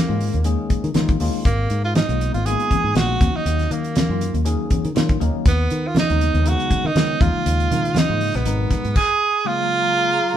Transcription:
Already playing: A#3
0.08 G#2 D#3 G#3 A#3 C#4 F4
0.21 open hi-hat, muted conga
0.34 D#2, closed hi-hat
0.44 D#3 G#3 A#3 C#4 G#4, closed hi-hat, muted conga
0.70 muted fretless electric bass stroke, kick, closed hi-hat, muted conga
0.84 D#3, closed hi-hat
0.94 D#3 G#3 A#3 C#4 F4, snare, closed hi-hat, high conga
1.08 kick, closed hi-hat
1.20 D#2 D#3 G#3 A#3 C#4 F4, open hi-hat
1.45 G#1 A#3, kick, closed hi-hat, muted conga
1.70 G#2, closed hi-hat
1.84 F4
1.95 D#4, snare, closed hi-hat, high conga
2.08 B1 D#3 G#3 A#3 B3 F4, closed hi-hat
2.21 closed hi-hat, muted conga
2.34 G#1 F4, closed hi-hat
2.45 D#3 G#3 A#3 B3 F4 G#4, closed hi-hat, muted conga
2.60 closed hi-hat
2.71 kick, closed hi-hat, muted conga, high conga
2.84 G#2
2.95 A#1 D#3 G#3 A#3 B3 F4 F#4, snare, closed hi-hat
3.20 D#2 D#3 F#3 A#3 C#4 F#4, kick, closed hi-hat, high conga
3.34 D#4, muted fretless electric bass stroke
3.45 D#2, closed hi-hat, muted conga
3.59 snare, closed hi-hat
3.71 D#3 A#3, closed hi-hat
3.84 closed hi-hat
3.96 snare, closed hi-hat, high conga
4.09 F#2 D#3 F#3 A#3 C#4 F4
4.21 closed hi-hat, muted conga
4.34 D#2, closed hi-hat
4.45 D#3 F#3 A#3 C#4 G#4, closed hi-hat, muted conga
4.70 muted fretless electric bass stroke, kick, closed hi-hat, muted conga, high conga
4.85 D#3, closed hi-hat
4.95 D#3 F#3 A#3 C#4 F4, snare, closed hi-hat, high conga
5.09 kick, closed hi-hat
5.20 D#2 D#3 F#3 A#3 C#4 D#4, closed hi-hat
5.34 muted fretless electric bass stroke
5.46 D#2 B3, kick, closed hi-hat, muted conga
5.70 D#3, closed hi-hat
5.87 F4
5.95 snare, closed hi-hat, high conga
5.99 D#4
6.09 D#2 C#3 F#3 G#3 B3 D#4, closed hi-hat
6.20 closed hi-hat, muted conga
6.34 D#2, closed hi-hat
6.44 C#3 F#3 G#3 B3 D#4, closed hi-hat, muted conga
6.48 F#4
6.60 closed hi-hat
6.70 kick, closed hi-hat, muted conga, high conga
6.84 D#3 D#4
6.95 C#3 D#3 F#3 G#3 B3 C#4, snare, closed hi-hat
7.20 D#2 C#3 F3 G#3 A#3 D#4 F4, kick, closed hi-hat, high conga
7.35 muted fretless electric bass stroke
7.46 D#2, closed hi-hat, muted conga
7.60 closed hi-hat
7.71 D#3, closed hi-hat, low conga
7.85 closed hi-hat
7.95 D#4, snare, closed hi-hat, high conga
8.08 G#2 C#3 F3 G#3 A#3 F4
8.21 open hi-hat, muted conga
8.35 A#1 B3, snare, closed hi-hat
8.45 G#1 B2 F#3 G#3 D#4 A#4, closed hi-hat, muted conga
8.71 kick, snare, closed hi-hat, muted conga, high conga
8.85 G#2, closed hi-hat
8.96 G#4, kick, crash
9.45 C#3 F#3 G#3 A#3 F4 G#4 F5 A#5

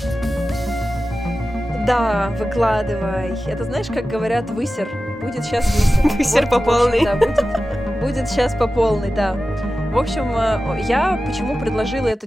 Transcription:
Already playing: A#1 A#3 C#4 F4 C#5
0.07 A#2
0.22 A#3
0.37 F3
0.52 A#2 F5
0.66 G#3 F5
0.81 A#2
0.96 A#2
1.10 A#2 G5
1.25 F3
1.40 A#2 F5
1.54 A#3
1.69 D#3 F5
1.83 A#2
1.98 A#3 D#5
2.13 F3
2.28 A#2 C#5
2.42 G#3
2.57 A#2
2.72 A#2
2.87 A#2
3.01 F3
3.16 A#2
3.31 A#3
3.46 D#3
3.60 A#2
3.75 A#2
3.89 A#3
4.04 C#3
4.19 F3
4.34 A#2
4.49 A#3
4.63 G#1 G#2 A#3 D#4 G#4 A#4 C5
4.78 G3
4.92 G#2
5.07 G#2
5.21 G#2 F5
5.36 D#3 F5
5.51 G#2
5.66 G#3
5.80 G#3 G5
5.96 G#2
6.10 G#3
6.25 D#3
6.39 G#2 F5
6.54 G3
6.69 G#2
6.84 G#2
6.98 G#2 D#5
7.13 D#3
7.28 G#2
7.42 G#3
7.57 G#3 C#5
7.72 G#2
7.86 G#3
8.01 D#3
8.16 G#2 F5
8.31 G3
8.45 G#2
8.60 G#2
8.75 G#2
8.89 D#3
9.04 G#2
9.19 G#3
9.34 G#3 D#5
9.48 G#2
9.63 G#3
9.78 D#3
9.92 G#2 F5
10.07 G3 F5
10.22 G#2
10.36 G#2
10.51 G#2 G5
10.66 D#3
10.81 G#2
10.95 G#3
11.10 G#3 G#5
11.24 G#2
11.39 G#3
11.54 D#3
11.69 G#2 G5
11.84 G3
11.98 G#2

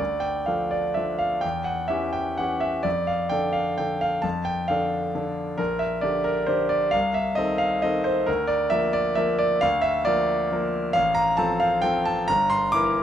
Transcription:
Already playing: D2 D5
0.20 G5
0.46 F3 D4 A4 F5
0.71 D5
0.94 F3 D4 A4 E5
1.19 F5
1.41 E2 G5
1.64 F#5
1.88 E3 C#4 G4 E5
2.13 G5
2.37 E3 C#4 G4 F#5
2.60 E5
2.83 F2 D5
3.07 F5
3.29 D3 D4 A4 G5
3.53 F5
3.78 D3 D4 A4 G5
4.01 F5
4.22 F2 A5
4.45 G5
4.68 D3 D4 A4 F5
5.15 D3 D4 A4
5.58 A#1 A#4
5.79 E5
6.01 D3 D4 G4 D5
6.24 A#4
6.46 D3 D4 G4 C5
6.69 D5
6.91 C2 F5
7.14 E5
7.35 D#3 C4 A4 D#5
7.58 F5
7.82 D#3 C4 A4 D#5
8.04 C5
8.26 D2 A#4
8.47 D5
8.70 F3 A#3 A#4 E5
8.93 D5
9.15 F3 A#3 A#4 E5
9.39 D5
9.61 D2 F5
9.82 E5
10.05 F3 A#3 A#4 D5
10.52 F3 A#3 A#4
10.93 A1 F5
11.15 A#5
11.37 F3 C4 A4 A5
11.60 F5
11.82 F3 C4 A4 G5
12.05 A5
12.28 G1 A#5
12.50 C6
12.72 E3 E4 A#4 D6

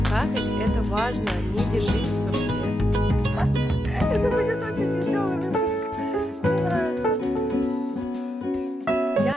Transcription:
Already playing: G#1 G#2 D#3 G#3 B3 D#4 B4
0.06 clap
0.20 G#2 D#3 G#3 B3 D#4 B4
0.37 G#1 B4, tambourine
0.66 A1 G#3 B3 D#4 B4, kick
0.97 G#1 G#4, tambourine
1.12 G#3 B3 D#4 B4
1.28 G#1, clap
1.57 G#1 G#2 E3 G#3 B3 D#4 G#4, tambourine
1.87 G#1 G#2 E3 G#3 B3 D#4 G#4 B4, kick, snare
2.04 snare
2.33 G#2 E3 G#3 B3 D#4 G#4 C#5, snare
2.49 B4, high tom
2.63 G#2 E3 G#3 B3 D#4 G#4
2.80 G#1, high tom
2.95 B4, mid tom
3.08 B1 G#3 B3 D#4 G#4, kick
3.25 C#5, mid tom
3.39 C#2, mid tom
3.54 G#3 B3 D#4 G#4 B4
3.70 B1, mid tom
3.85 floor tom
4.00 G#1 G#2 E3 G#3 B3 D#4 G#4 D#5, floor tom
4.15 floor tom
4.30 A2 E3 A3 C#4 E4 A4 B4
4.77 A2 E3 A3 C#4 E4 A4
5.06 A2 E3 A3 C#4 E4 A4
5.50 A3 C#4 E4 A4
5.55 A4
5.97 A3 C#4 E4
6.14 G#4
6.43 A2 E3 A3 C#4 E4 A4 B4
6.74 B3 C#4 F#4 B4
7.04 A4
7.19 B3 C#4 F#4 B4
7.35 A4
7.50 B3 C#4 F#4 B4
7.95 B3 C#4 F#4 B4
8.41 C#4 F#4 B4
8.87 B3 C#4 F#4 B4 E5
9.16 G#2 D#3 G#3 B3 D#4 G#4 C#5

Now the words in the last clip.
какать— это важно, не держите все в себе. Это будет очень веселый выпуск. Мне нравится. Я